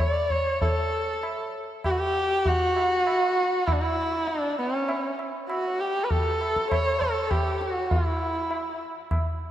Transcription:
0.00 0.32 D5 medium
0.30 0.61 C#5 medium
0.30 tabla ge medium
0.62 1.49 A4 medium
0.62 tabla tin loud
0.62 tabla ge medium
1.23 tabla na medium
1.84 1.92 G4 medium
1.84 tabla na medium
1.84 tabla ge medium
1.91 2.00 F#4 medium
1.98 2.49 G4 loud
2.46 3.69 F#4 loud
2.46 tabla tin medium
2.46 tabla ge medium
2.76 tabla na medium
3.07 tabla na medium
3.67 3.75 E4 medium
3.67 tabla na medium
3.67 tabla ge medium
3.73 3.82 D4 medium
3.81 4.29 E4 medium
4.28 4.57 D4 medium
4.28 tabla tin medium
4.58 5.15 C#4 medium
4.89 tabla na medium
5.19 tabla na medium
5.49 5.81 F#4 medium
5.49 tabla na medium
5.80 6.05 G4 medium
6.04 6.12 B4 medium
6.10 6.70 A4 medium
6.10 tabla tin medium
6.10 tabla ge medium
6.41 tabla na medium
6.56 tabla ke medium
6.71 7.02 C#5 medium
6.71 tabla na medium
6.71 tabla ge medium
7.01 7.32 A4 medium
7.01 tabla ge medium
7.31 7.63 G4 medium
7.31 tabla na medium
7.31 tabla ge medium
7.61 7.93 F#4 medium
7.61 tabla te medium
7.91 8.81 E4 medium
7.91 tabla tin loud
7.91 tabla ge medium
8.51 tabla na medium
9.11 tabla na medium
9.11 tabla ge medium

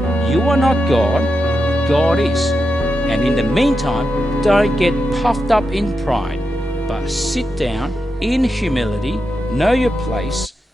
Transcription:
0.00 1.39 D#2 medium
0.00 2.77 F#3 medium
0.00 2.76 F#4 medium
0.00 5.57 C#5 medium
0.04 2.82 D#2 medium
0.04 2.81 A#3 medium
0.04 3.51 C#5 medium
0.28 0.65 C#4 medium
0.51 0.88 A#3 medium
0.75 1.11 C#4 medium
0.97 1.34 F#4 medium
1.20 1.57 C#4 medium
1.43 1.80 A#2 medium
1.66 2.03 C#4 medium
1.88 2.25 A#3 medium
2.11 2.48 C#4 medium
2.35 2.71 F#4 medium
2.58 2.81 C#4 medium
2.80 5.59 E1 medium
2.80 4.14 E2 medium
2.80 5.55 C#3 medium
2.80 5.58 B3 medium
2.80 5.58 G#4 medium
3.03 3.40 C#4 medium
3.27 3.63 G#3 medium
3.49 3.85 C#4 medium
3.49 5.61 B4 medium
3.71 4.08 B4 medium
3.94 4.31 C#4 medium
4.16 5.53 E2 medium
4.40 4.78 G#3 soft
4.64 5.02 B2 soft
4.87 5.25 C#4 medium
5.10 5.48 B4 medium
5.35 5.58 C#4 soft
5.55 8.42 F#1 medium
5.55 6.96 F#2 soft
5.55 8.18 E3 medium
5.55 8.41 A#3 medium
5.55 10.47 F#4 medium
5.55 8.41 E5 medium
5.59 8.22 A#4 medium
5.83 6.20 E4 soft
6.06 6.43 F#3 soft
6.30 6.67 E4 soft
6.52 6.90 A#4 soft
6.77 7.15 E4 soft
7.00 7.38 C#3 soft
7.24 7.62 E4 soft
7.48 7.85 F#3 soft
7.73 8.10 E4 soft
7.96 8.33 A#4 soft
8.20 8.43 E4 soft
8.41 10.47 G#1 medium
8.41 9.79 G#2 medium
8.41 10.47 F#3 medium
8.41 10.47 B3 soft
8.41 10.47 B4 medium
8.41 10.47 D#5 medium
8.67 9.04 D#4 soft
8.91 9.28 F#3 soft
9.14 9.51 D#4 soft
9.38 9.74 B4 soft
9.60 9.97 D#4 soft
9.84 10.20 D#3 medium
10.07 10.43 D#4 soft
10.29 10.47 F#3 soft

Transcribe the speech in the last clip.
You are not God, God is. And in the meantime, don't get puffed up in pride, but sit down in humility, know your place,